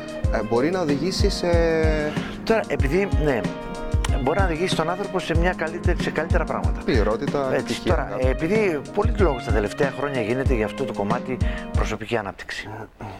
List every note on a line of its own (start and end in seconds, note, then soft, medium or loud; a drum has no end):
0.00 0.22 C#3 medium
0.00 0.25 C#3 medium
0.00 0.27 A#3 medium
0.00 7.86 A#3 medium
0.00 0.26 C#4 medium
0.00 0.22 D#4 medium
0.00 0.27 D#4 loud
0.00 0.22 F4 medium
0.00 0.21 D#5 medium
0.08 closed hi-hat medium
0.08 shaker medium
0.24 1.51 G#2 loud
0.24 2.78 G#2 medium
0.24 2.78 D#3 medium
0.24 2.78 F#3 medium
0.24 2.78 C4 medium
0.24 2.78 F4 loud
0.24 0.71 C5 loud
0.24 kick loud
0.24 closed hi-hat loud
0.24 shaker medium
0.42 shaker soft
0.55 1.83 G#3 medium
0.55 closed hi-hat medium
0.55 shaker soft
0.73 0.87 C5 medium
0.73 closed hi-hat medium
0.73 shaker medium
0.88 2.49 F#3 medium
0.88 cross-stick loud
0.88 snare loud
0.88 closed hi-hat loud
0.88 shaker medium
1.06 shaker medium
1.19 2.47 A#3 medium
1.19 1.36 D#5 medium
1.19 kick loud
1.19 closed hi-hat medium
1.19 shaker medium
1.36 closed hi-hat medium
1.36 shaker medium
1.52 2.80 G#2 medium
1.52 kick medium
1.52 closed hi-hat loud
1.52 shaker medium
1.70 shaker medium
1.83 2.80 G#3 medium
1.83 2.00 F5 medium
1.83 kick medium
1.83 closed hi-hat medium
1.83 shaker medium
2.00 closed hi-hat soft
2.00 shaker medium
2.16 cross-stick medium
2.16 snare loud
2.16 closed hi-hat loud
2.16 shaker medium
2.34 shaker medium
2.48 2.80 A#3 medium
2.48 snare soft
2.48 closed hi-hat medium
2.48 shaker medium
2.64 closed hi-hat medium
2.64 shaker medium
2.79 4.07 C#3 medium
2.79 5.32 C#3 medium
2.79 3.40 G#3 loud
2.79 5.32 D#4 medium
2.79 5.33 F4 loud
2.79 3.40 G#4 loud
2.79 kick loud
2.79 closed hi-hat loud
2.79 shaker medium
2.97 shaker soft
3.11 4.39 C#4 medium
3.11 3.58 D#5 medium
3.11 kick loud
3.11 closed hi-hat medium
3.11 shaker soft
3.28 closed hi-hat medium
3.28 shaker medium
3.43 5.03 A#3 medium
3.43 4.04 A#3 loud
3.43 4.04 A#4 loud
3.43 cross-stick loud
3.43 snare loud
3.43 closed hi-hat loud
3.43 shaker medium
3.61 shaker medium
3.75 5.02 D#4 medium
3.75 closed hi-hat medium
3.75 shaker medium
3.92 kick loud
3.92 closed hi-hat medium
3.92 shaker medium
4.07 5.36 C#3 medium
4.07 4.21 G#3 loud
4.07 4.21 G#4 loud
4.07 4.54 F5 medium
4.07 kick medium
4.07 closed hi-hat loud
4.07 shaker medium
4.25 shaker medium
4.39 4.65 A#3 medium
4.39 5.36 C#4 medium
4.39 4.65 A#4 medium
4.39 kick medium
4.39 closed hi-hat medium
4.39 shaker medium
4.55 5.31 D#5 medium
4.55 closed hi-hat soft
4.55 shaker medium
4.71 cross-stick medium
4.71 snare loud
4.71 closed hi-hat loud
4.71 shaker medium
4.89 shaker medium
5.03 5.35 D#4 medium
5.03 snare soft
5.03 closed hi-hat medium
5.03 shaker medium
5.19 closed hi-hat medium
5.19 shaker medium
5.35 6.61 G#2 loud
5.35 7.88 G#2 medium
5.35 7.88 D#3 medium
5.35 7.88 F#3 medium
5.35 7.88 C4 medium
5.35 7.88 F4 loud
5.35 kick loud
5.35 closed hi-hat medium
5.35 shaker medium
5.52 closed hi-hat soft
5.52 shaker soft
5.66 6.94 G#3 medium
5.66 closed hi-hat medium
5.66 shaker soft
5.84 kick loud
5.84 closed hi-hat medium
5.84 shaker medium
5.99 7.59 F#3 medium
5.99 cross-stick loud
5.99 snare loud
5.99 closed hi-hat loud
5.99 shaker medium
6.16 closed hi-hat soft
6.16 shaker medium
6.30 7.58 A#3 loud
6.30 kick loud
6.30 closed hi-hat medium
6.30 shaker medium
6.47 closed hi-hat medium
6.47 shaker medium
6.63 7.91 G#2 medium
6.63 kick medium
6.63 closed hi-hat loud
6.63 shaker medium
6.80 closed hi-hat soft
6.80 shaker medium
6.94 7.91 G#3 medium
6.94 kick medium
6.94 closed hi-hat medium
6.94 shaker medium
7.11 closed hi-hat soft
7.11 shaker medium
7.27 cross-stick medium
7.27 snare loud
7.27 closed hi-hat loud
7.27 shaker medium
7.44 closed hi-hat soft
7.44 shaker soft
7.58 7.91 A#3 medium
7.58 closed hi-hat medium
7.58 shaker medium
7.75 closed hi-hat medium
7.75 shaker medium
7.90 9.18 C#3 medium
7.90 kick loud
7.90 closed hi-hat medium
8.22 9.50 C#4 medium
8.22 8.69 D#5 medium
8.22 kick medium
8.22 closed hi-hat medium
8.39 closed hi-hat medium
8.55 10.14 A#3 medium
8.55 cross-stick loud
8.55 snare loud
8.55 closed hi-hat loud
8.85 10.13 D#4 medium
8.85 closed hi-hat medium
9.02 kick loud
9.02 closed hi-hat soft
9.17 10.46 C#3 medium
9.17 9.64 F5 medium
9.17 kick medium
9.17 closed hi-hat loud
9.49 10.47 C#4 medium
9.49 kick medium
9.49 closed hi-hat medium
9.66 10.42 D#5 medium
9.66 closed hi-hat soft
9.83 cross-stick medium
9.83 snare loud
9.83 closed hi-hat medium
10.14 10.46 D#4 medium
10.14 snare soft
10.14 closed hi-hat medium
10.30 closed hi-hat medium
10.46 11.72 G#2 medium
10.46 10.93 C5 loud
10.46 kick loud
10.46 closed hi-hat medium
10.77 11.98 G#3 medium
10.77 closed hi-hat medium
10.94 11.08 C5 medium
10.94 closed hi-hat medium
11.10 11.98 F#3 medium
11.10 cross-stick loud
11.10 snare loud
11.10 closed hi-hat loud
11.41 11.98 A#3 loud
11.41 11.57 D#5 medium
11.41 kick medium
11.41 closed hi-hat medium
11.58 closed hi-hat medium
11.73 11.98 G#2 medium
11.73 kick medium
11.73 closed hi-hat loud